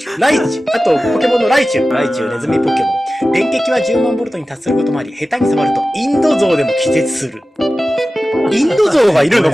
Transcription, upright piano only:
0, 0, Header, 1, 2, 480
1, 0, Start_track
1, 0, Key_signature, 0, "major"
1, 0, Tempo, 364078
1, 1855, Time_signature, 4, 2, 24, 8
1, 11569, End_track
2, 0, Start_track
2, 0, Title_t, "Upright piano"
2, 0, Program_c, 0, 0
2, 397, Note_on_c, 0, 60, 82
2, 405, Note_on_c, 0, 64, 79
2, 410, Note_on_c, 0, 69, 93
2, 742, Note_off_c, 0, 60, 0
2, 746, Note_off_c, 0, 64, 0
2, 748, Note_off_c, 0, 69, 0
2, 1366, Note_on_c, 0, 64, 68
2, 1367, Note_on_c, 0, 60, 72
2, 1368, Note_on_c, 0, 69, 80
2, 1707, Note_off_c, 0, 60, 0
2, 1707, Note_off_c, 0, 64, 0
2, 1708, Note_off_c, 0, 69, 0
2, 2314, Note_on_c, 0, 60, 75
2, 2324, Note_on_c, 0, 64, 65
2, 2327, Note_on_c, 0, 67, 77
2, 2661, Note_off_c, 0, 60, 0
2, 2666, Note_off_c, 0, 64, 0
2, 2667, Note_off_c, 0, 67, 0
2, 3276, Note_on_c, 0, 60, 91
2, 3277, Note_on_c, 0, 64, 84
2, 3289, Note_on_c, 0, 67, 94
2, 3622, Note_off_c, 0, 60, 0
2, 3622, Note_off_c, 0, 64, 0
2, 3628, Note_off_c, 0, 67, 0
2, 4237, Note_on_c, 0, 60, 85
2, 4244, Note_on_c, 0, 64, 83
2, 4254, Note_on_c, 0, 67, 92
2, 4582, Note_off_c, 0, 60, 0
2, 4586, Note_off_c, 0, 64, 0
2, 4591, Note_off_c, 0, 67, 0
2, 5188, Note_on_c, 0, 60, 81
2, 5197, Note_on_c, 0, 64, 72
2, 5199, Note_on_c, 0, 69, 83
2, 5538, Note_off_c, 0, 60, 0
2, 5543, Note_off_c, 0, 64, 0
2, 5543, Note_off_c, 0, 69, 0
2, 6155, Note_on_c, 0, 59, 83
2, 6165, Note_on_c, 0, 62, 84
2, 6170, Note_on_c, 0, 67, 98
2, 6501, Note_off_c, 0, 59, 0
2, 6506, Note_off_c, 0, 62, 0
2, 6509, Note_off_c, 0, 67, 0
2, 7123, Note_on_c, 0, 59, 91
2, 7131, Note_on_c, 0, 62, 85
2, 7132, Note_on_c, 0, 67, 106
2, 7465, Note_off_c, 0, 59, 0
2, 7469, Note_off_c, 0, 62, 0
2, 7469, Note_off_c, 0, 67, 0
2, 8085, Note_on_c, 0, 60, 89
2, 8092, Note_on_c, 0, 64, 81
2, 8100, Note_on_c, 0, 67, 96
2, 8426, Note_off_c, 0, 60, 0
2, 8429, Note_off_c, 0, 64, 0
2, 8433, Note_off_c, 0, 67, 0
2, 9039, Note_on_c, 0, 60, 72
2, 9049, Note_on_c, 0, 64, 73
2, 9054, Note_on_c, 0, 67, 79
2, 9383, Note_off_c, 0, 60, 0
2, 9387, Note_off_c, 0, 64, 0
2, 9390, Note_off_c, 0, 67, 0
2, 10001, Note_on_c, 0, 60, 75
2, 10007, Note_on_c, 0, 64, 61
2, 10008, Note_on_c, 0, 67, 76
2, 10343, Note_off_c, 0, 60, 0
2, 10346, Note_off_c, 0, 64, 0
2, 10347, Note_off_c, 0, 67, 0
2, 10981, Note_on_c, 0, 60, 73
2, 10985, Note_on_c, 0, 64, 71
2, 10993, Note_on_c, 0, 67, 80
2, 11314, Note_off_c, 0, 60, 0
2, 11316, Note_off_c, 0, 64, 0
2, 11320, Note_off_c, 0, 67, 0
2, 11569, End_track
0, 0, End_of_file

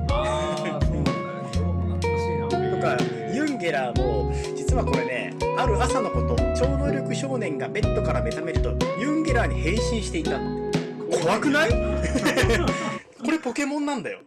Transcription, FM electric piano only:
0, 0, Header, 1, 2, 480
1, 0, Start_track
1, 0, Key_signature, -6, "minor"
1, 0, Tempo, 967742
1, 44, Time_signature, 4, 2, 24, 8
1, 6443, End_track
2, 0, Start_track
2, 0, Title_t, "FM electric piano"
2, 0, Program_c, 0, 5
2, 0, Control_c, 0, 64, 127
2, 0, Note_on_c, 0, 49, 77
2, 0, Note_on_c, 0, 54, 73
2, 0, Note_on_c, 0, 56, 76
2, 0, Note_on_c, 0, 65, 91
2, 568, Note_off_c, 0, 49, 0
2, 571, Note_off_c, 0, 54, 0
2, 575, Note_off_c, 0, 56, 0
2, 578, Note_off_c, 0, 65, 0
2, 1236, Note_on_c, 0, 49, 77
2, 1243, Note_on_c, 0, 66, 72
2, 1250, Note_on_c, 0, 56, 66
2, 1257, Note_on_c, 0, 77, 88
2, 1699, Note_off_c, 0, 49, 0
2, 1703, Note_off_c, 0, 66, 0
2, 1707, Note_off_c, 0, 56, 0
2, 1710, Note_off_c, 0, 77, 0
2, 1955, Note_on_c, 0, 51, 72
2, 1962, Note_on_c, 0, 59, 71
2, 1969, Note_on_c, 0, 61, 69
2, 1970, Control_c, 0, 64, 0
2, 1976, Note_on_c, 0, 66, 86
2, 2048, Control_c, 0, 64, 127
2, 2572, Note_off_c, 0, 51, 0
2, 2576, Note_off_c, 0, 59, 0
2, 2579, Note_off_c, 0, 61, 0
2, 2583, Note_off_c, 0, 66, 0
2, 3156, Note_on_c, 0, 51, 75
2, 3163, Note_on_c, 0, 59, 68
2, 3169, Note_on_c, 0, 61, 64
2, 3176, Note_on_c, 0, 66, 81
2, 3396, Note_on_c, 0, 52, 81
2, 3400, Note_off_c, 0, 51, 0
2, 3402, Note_on_c, 0, 57, 71
2, 3403, Note_off_c, 0, 59, 0
2, 3407, Note_off_c, 0, 61, 0
2, 3410, Note_off_c, 0, 66, 0
2, 3410, Control_c, 0, 64, 0
2, 3410, Note_on_c, 0, 48, 73
2, 3417, Note_on_c, 0, 67, 86
2, 3493, Control_c, 0, 64, 127
2, 3784, Note_off_c, 0, 52, 0
2, 3787, Note_off_c, 0, 57, 0
2, 3791, Note_off_c, 0, 48, 0
2, 3794, Note_off_c, 0, 67, 0
2, 3876, Note_on_c, 0, 51, 77
2, 3883, Note_on_c, 0, 56, 70
2, 3889, Control_c, 0, 64, 0
2, 3889, Note_on_c, 0, 59, 67
2, 3896, Note_on_c, 0, 66, 84
2, 3967, Control_c, 0, 64, 127
2, 4493, Note_off_c, 0, 51, 0
2, 4496, Note_off_c, 0, 56, 0
2, 4499, Note_off_c, 0, 59, 0
2, 4503, Note_off_c, 0, 66, 0
2, 5076, Note_on_c, 0, 51, 73
2, 5083, Note_on_c, 0, 56, 69
2, 5090, Note_on_c, 0, 59, 67
2, 5096, Note_on_c, 0, 68, 83
2, 5539, Note_off_c, 0, 51, 0
2, 5543, Note_off_c, 0, 56, 0
2, 5546, Note_off_c, 0, 59, 0
2, 5550, Note_off_c, 0, 68, 0
2, 5796, Note_on_c, 0, 49, 75
2, 5803, Note_on_c, 0, 56, 68
2, 5809, Control_c, 0, 64, 0
2, 5810, Note_on_c, 0, 58, 67
2, 5817, Note_on_c, 0, 65, 83
2, 5891, Control_c, 0, 64, 127
2, 6413, Note_off_c, 0, 49, 0
2, 6416, Note_off_c, 0, 56, 0
2, 6420, Note_off_c, 0, 58, 0
2, 6423, Note_off_c, 0, 65, 0
2, 6443, End_track
0, 0, End_of_file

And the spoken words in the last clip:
ああ、 そうなんだ。ヨドも懐かしいな。とか、ユンゲラーも、実はこれね、ある朝のこと、超能力少年がベッドから目覚めると、ユンゲラーに変身していたって。怖くない？これポケモンなんだよ。